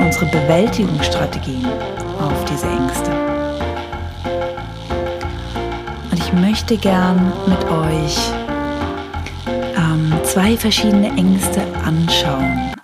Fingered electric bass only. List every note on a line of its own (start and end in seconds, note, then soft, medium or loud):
0.02 0.54 F1 loud
0.67 0.93 A1 medium
1.00 1.26 F1 medium
1.32 1.84 F1 medium
1.97 2.31 A1 medium
2.31 2.43 C2 medium
2.63 3.15 A#1 medium
3.28 3.60 D2 medium
3.60 3.73 F2 medium
3.93 4.45 F1 medium
4.58 4.90 A1 medium
4.90 5.03 C2 medium
5.23 5.75 A#1 medium
5.88 6.20 D2 medium
6.20 6.34 F2 medium
6.53 7.06 F1 medium
7.19 7.51 A1 medium
7.51 7.64 C2 medium
7.84 8.36 A#1 medium
8.48 8.81 D2 medium
8.81 8.95 F2 medium
9.14 9.66 F1 medium
9.79 10.12 A1 medium
10.12 10.25 C2 medium
10.44 10.97 F1 medium
11.10 11.42 A1 medium
11.42 11.56 C2 medium
11.75 12.01 F2 loud
12.08 12.34 C2 medium
12.41 12.67 C2 loud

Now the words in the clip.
unsere Bewältigungsstrategien auf diese Ängste. Und ich möchte gern mit euch ähm, zwei verschiedene Ängste anschauen,